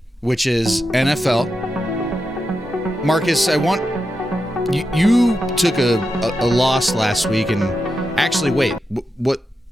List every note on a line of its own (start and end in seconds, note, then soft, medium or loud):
0.66 2.61 A2 medium
0.66 2.59 C#3 medium
0.66 0.73 F#3 medium
0.66 6.47 A3 medium
0.66 0.93 E4 medium
0.66 2.59 E4 medium
0.90 1.01 F#4 medium
1.03 1.10 F#3 medium
1.12 1.35 F#4 medium
1.12 5.34 B4 medium
1.17 2.61 C#4 medium
1.27 1.38 F#4 medium
1.32 2.61 F#4 medium
1.39 1.46 F#3 medium
1.51 1.72 F#4 medium
1.63 1.75 F#4 medium
1.76 1.83 F#3 loud
1.88 2.08 E4 loud
2.00 2.11 F#4 medium
2.12 2.20 F#3 medium
2.37 2.48 F#4 medium
2.49 2.56 F#3 medium
2.61 4.54 B2 medium
2.61 4.56 D4 medium
2.61 4.54 G4 medium
2.73 2.84 F#4 medium
2.73 2.87 F#4 medium
2.84 2.93 F#3 loud
2.84 4.56 G4 medium
2.98 3.18 A4 medium
3.10 3.21 F#4 medium
3.22 3.29 F#3 medium
3.34 3.55 G4 medium
3.47 3.57 F#4 medium
3.58 3.66 F#3 medium
3.71 3.98 A4 medium
3.83 3.94 F#4 medium
3.95 4.02 F#3 loud
4.20 4.30 F#4 medium
4.32 4.39 F#3 medium
4.56 6.49 C#3 medium
4.56 6.51 F#3 medium
4.56 4.83 F#4 loud
4.56 4.67 F#4 medium
4.56 6.49 F#4 medium
4.68 4.76 F#3 medium
4.78 7.13 E4 medium
4.91 5.03 F#4 medium
4.91 7.29 C#5 medium
5.05 5.12 F#3 medium
5.05 5.25 F#4 medium
5.29 5.40 F#4 medium
5.41 5.49 F#3 medium
5.41 5.62 F#4 medium
5.41 7.28 A4 medium
5.66 5.77 F#4 medium
5.78 5.85 F#3 loud
5.78 5.98 F#4 medium
6.02 6.13 F#4 medium
6.15 6.22 F#3 medium
6.39 6.50 F#4 medium
6.51 8.44 B2 medium
6.51 8.46 E3 medium
6.51 6.58 F#3 medium
6.51 8.44 G3 medium
6.51 8.44 E4 medium
6.64 6.77 G4 medium
6.75 6.87 F#4 medium
6.88 6.95 F#3 medium
6.88 7.08 B4 medium
7.07 8.46 D4 medium
7.12 7.23 F#4 medium
7.24 7.32 F#3 medium
7.24 8.78 B4 medium
7.24 7.45 C#5 medium
7.38 8.46 G4 medium
7.49 7.60 F#4 medium
7.61 7.68 F#3 loud
7.61 7.88 C#5 medium
7.86 7.96 F#4 medium
7.97 8.05 F#3 medium
8.22 8.33 F#4 medium
8.34 8.41 F#3 loud
8.46 8.78 A2 medium
8.46 8.78 C#3 medium
8.46 8.54 F#3 loud
8.46 8.78 A3 medium
8.46 8.74 E4 medium
8.46 8.78 E4 medium
8.71 8.78 C#4 medium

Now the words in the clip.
which is NFL. Marcus, I want you. You took a, a, a loss last week, and actually, wait, wh- what